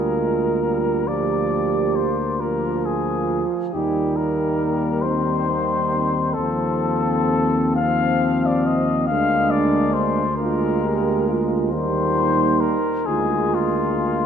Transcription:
Already playing: tuba D2, trombone G3, euphonium A#3, french horn section F4, flugelhorn A#4
0.19 trombone G#3
0.63 trombone G3
1.07 trombone F3, euphonium A#3, french horn section G4, flugelhorn D5
1.96 flugelhorn C5
2.39 trombone F3, french horn section F4, flugelhorn A#4
2.85 flugelhorn G#4
3.73 tuba D#2, trombone G3, euphonium A#3, french horn section D#4, flugelhorn G4
4.16 flugelhorn A#4
5.02 euphonium G3, french horn section C4, flugelhorn C5
5.06 trombone D#3
5.49 french horn section A#3
5.95 french horn section C4
6.33 euphonium C4, flugelhorn A4
6.38 tuba D#2, trombone F3
7.76 trombone F3, euphonium C4, flugelhorn F5
8.46 flugelhorn D5
8.66 flugelhorn D#5
9.07 tuba D2, trombone G#3, euphonium A#3, french horn section D4, flugelhorn F5
9.50 flugelhorn D5
9.94 flugelhorn C5
10.37 trombone G#3, euphonium A#3, flugelhorn A#4
10.41 french horn section F4
10.84 french horn section G4
11.28 french horn section F4
11.70 tuba D#2, trombone G3, euphonium A#3, french horn section D#4, flugelhorn C5
12.60 flugelhorn A#4
13.06 tuba D2, trombone G#3, euphonium A#3, french horn section F4, flugelhorn G#4
13.54 flugelhorn F4

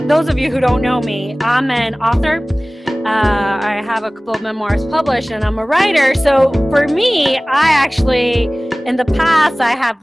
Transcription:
Already playing: cello D2, felt piano D3 B3 E4 A4 B4 C#5 D5 F#5
0.29 kick, shaker
0.52 cello E2
0.67 cello D2, felt piano D3 B3 E4 A4 C#5, kick, closed hi-hat
1.02 closed hi-hat, shaker
1.40 cross-stick, closed hi-hat
1.76 cello C#2, shaker
2.12 cello D2, felt piano B3 E4 A4 C#5, kick, closed hi-hat
2.48 kick, shaker
2.85 felt piano B3 E4 A4 C#5, cross-stick, closed hi-hat
3.21 cello D2, felt piano G#3 C#4 F#4 B4, kick, shaker
3.62 closed hi-hat
3.96 closed hi-hat, shaker
4.34 cross-stick, closed hi-hat
4.68 cello D2, felt piano B3 E4 A4 C#5, kick, shaker
5.06 cello D2, closed hi-hat
5.28 cross-stick
5.41 kick, shaker
5.78 felt piano B3 E4 A4 C#5, cross-stick, closed hi-hat
6.15 felt piano E5, kick, shaker
6.35 cello E2, felt piano D5
6.50 felt piano B3 E4 A4 C#5 E5, closed hi-hat
6.54 cello D2, kick
6.73 felt piano F#5
6.88 closed hi-hat, shaker
7.10 felt piano F#5
7.25 felt piano E5, cross-stick, closed hi-hat
7.60 cello C#2, felt piano F#5, shaker
7.97 cello D2, felt piano B3 E4 A4 C#5, kick, closed hi-hat
8.33 felt piano B3 E4 A4, kick, shaker
8.37 felt piano C5
8.43 felt piano C#5
8.71 cross-stick, closed hi-hat
9.07 cello D2, felt piano G#3 C#4 F#4 B4, kick, shaker
9.46 closed hi-hat

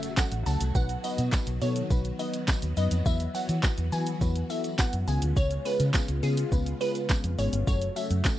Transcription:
Already playing: string machine C#3 F#3 A3 F#4, impact
0.03 closed hi-hat, tambourine, shaker
0.17 synth stab F#3 A3 C#4 F#4 A4, synth pluck F#5, kick, snare, clap, tambourine, shaker
0.32 fingered electric bass A1, closed hi-hat, shaker
0.46 fingered electric bass C#2, synth stab F#3 A3 C#4 F#4 A4, synth pluck A5, open hi-hat, tambourine, shaker
0.61 fingered electric bass C2, closed hi-hat, tambourine, shaker
0.75 fingered electric bass B1, string machine D#3 B3, synth stab F#3 B3 D#4 F#4 B4, synth pluck F#5, kick, tambourine, shaker
0.89 closed hi-hat, shaker
1.04 synth stab F#3 B3 D#4 F#4 B4, synth pluck D#5, open hi-hat, tambourine, shaker
1.18 fingered electric bass B2, closed hi-hat, tambourine, shaker
1.32 synth stab F#3 B3 D#4 F#4 B4, kick, snare, clap, tambourine, shaker
1.47 fingered electric bass B1, closed hi-hat, shaker
1.61 fingered electric bass B2, synth stab F#3 B3 D#4 F#4 A4, synth pluck C#5, open hi-hat, tambourine, shaker
1.76 closed hi-hat, shaker
1.90 fingered electric bass B1, synth stab F#3 B3 D#4 F#4 B4, kick, tambourine, shaker
2.05 closed hi-hat, shaker
2.19 synth stab F#3 B3 D#4 F#4 B4, synth pluck D#5, open hi-hat, tambourine, shaker
2.34 closed hi-hat, tambourine, shaker
2.48 synth stab F#3 B3 D#4 F#4 B4, kick, snare, clap, tambourine, shaker
2.62 fingered electric bass D#2, closed hi-hat, shaker
2.77 fingered electric bass F#2, synth stab F#3 B3 D#4 F#4 B4, synth pluck D#5, open hi-hat, tambourine, shaker
2.91 fingered electric bass F2, closed hi-hat, tambourine, shaker
3.06 fingered electric bass E2, string machine E3 F#4, synth stab F#3 B3 E4 F#4 B4, synth pluck E5, kick, tambourine, shaker
3.20 closed hi-hat, shaker
3.34 synth stab F#3 B3 E4 F#4 C#5, synth pluck F#5, open hi-hat, tambourine, shaker
3.49 fingered electric bass E3, closed hi-hat, tambourine, shaker
3.63 synth stab F#3 B3 E4 F#4 B4, kick, snare, clap, tambourine, shaker
3.78 fingered electric bass E2, closed hi-hat, shaker
3.92 fingered electric bass E3, synth stab F#3 B3 E4 F#4 B4, synth pluck G#5, open hi-hat, tambourine, shaker
4.07 closed hi-hat, shaker
4.21 fingered electric bass E2, synth stab F#3 B3 E4 F#4 B4, kick, tambourine, shaker
4.36 closed hi-hat, shaker
4.50 synth stab F#3 B3 E4 F#4 A4, synth pluck E5, open hi-hat, tambourine, shaker
4.64 closed hi-hat, tambourine, shaker
4.78 synth stab F#3 B3 E4 F#4 B4, synth pluck F#5, kick, snare, clap, tambourine, shaker
4.93 fingered electric bass F#2, closed hi-hat, shaker
5.07 fingered electric bass C#2, string machine C#3 G#3 B3 F4, synth stab G#3 B3 C#4 F4 G#4, synth pluck G#5, open hi-hat, tambourine, shaker
5.22 fingered electric bass D2, closed hi-hat, shaker
5.36 fingered electric bass C#2, synth pluck C#5, kick, tambourine, shaker
5.51 closed hi-hat, shaker
5.65 synth stab G#3 B3 C#4 F4 G#4, synth pluck B4, open hi-hat, tambourine, shaker
5.80 fingered electric bass C#3, closed hi-hat, tambourine, shaker
5.93 synth stab G#3 B3 C#4 F4 G#4, kick, snare, clap, tambourine, shaker
6.08 fingered electric bass C#2, closed hi-hat, shaker
6.23 fingered electric bass C#3, synth stab G#3 B3 C#4 F4 G#4, synth pluck G#4, open hi-hat, tambourine, shaker
6.37 closed hi-hat, shaker
6.52 fingered electric bass C#2, synth stab G#3 B3 C#4 F4 B4, kick, tambourine, shaker
6.66 closed hi-hat, shaker
6.80 synth stab G#3 B3 C#4 F4 G#4, synth pluck B4, open hi-hat, tambourine, shaker
6.95 closed hi-hat, tambourine, shaker
7.09 synth stab G#3 B3 C#4 F4 G#4, kick, snare, clap, tambourine, shaker
7.24 fingered electric bass F2, closed hi-hat, shaker
7.38 fingered electric bass G#1, synth stab G#3 B3 C#4 F4 G#4, synth pluck C#5, open hi-hat, tambourine, shaker
7.53 fingered electric bass G1, closed hi-hat, shaker
7.67 fingered electric bass F#1, string machine C#3 F#3 A3 F#4, synth stab F#3 A3 C#4 F#4 A4, synth pluck C#5, kick, tambourine, shaker
7.82 closed hi-hat, shaker
7.96 synth stab F#3 A3 C#4 F#4 A4, synth pluck E5, open hi-hat, tambourine, shaker
8.10 fingered electric bass F#2, closed hi-hat, shaker
8.24 synth stab F#3 A3 C#4 F#4 A4, kick, snare, clap, tambourine, shaker

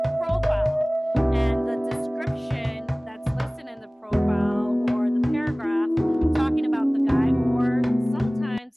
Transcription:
Already playing: grand piano B3 C#4 E4 G#4, vibraphone E5
0.04 cajon bass
0.29 upright bass G#1, cajon slap
0.43 vibraphone D#5, cajon slap
0.66 cajon bass
0.80 vibraphone E5, cajon slap
1.15 upright bass C2, grand piano B3 D4 E4 G4, cajon bass
1.55 cajon slap
1.77 cajon slap
1.91 cajon slap
2.27 cajon bass
2.51 cajon bass
2.65 cajon bass, cajon slap
2.89 cajon bass
3.03 cajon slap
3.26 upright bass C2, cajon bass, cajon slap
3.40 cajon slap
3.77 cajon slap
4.11 upright bass E2, grand piano G#3 B3 F#4 D#5, vibraphone G#3, cajon bass
4.51 vibraphone B3, cajon slap
4.88 cajon slap
5.23 vibraphone D#4, cajon bass
5.47 cajon bass
5.63 vibraphone E4, cajon slap
5.97 grand piano G#3 B3 D#4 F#4, cajon bass
6.21 upright bass D#2, vibraphone D#4
6.35 cajon slap
6.73 vibraphone C#4, cajon slap
7.08 upright bass E2, grand piano C3 B3 E4 F#4, vibraphone C4, cajon bass
7.34 vibraphone B3
7.47 cajon slap
7.80 vibraphone B3, cajon slap
7.86 vibraphone A3
8.20 cajon bass

